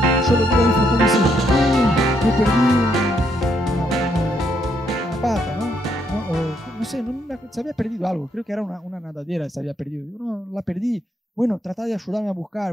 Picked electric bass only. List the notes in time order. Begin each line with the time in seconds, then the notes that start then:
Already playing: C2
0.27 F1
0.52 F2
0.75 C2
1.24 D2
1.36 B1
1.48 C2
1.85 D2
1.97 C2
2.21 C2
2.46 C3
2.70 G1
3.18 E1
3.43 F1
3.67 C2
4.15 A1
4.40 F2
4.64 C2
5.12 D2
5.24 F1
5.36 F#1
5.73 G1
5.85 F#1
6.09 F#1
6.33 F#2
6.58 A1
7.06 E1
7.30 F1
7.55 C2
8.04 A1
8.28 F2
8.52 C2
8.76 muted picked electric bass stroke
8.88 E2
9.00 F2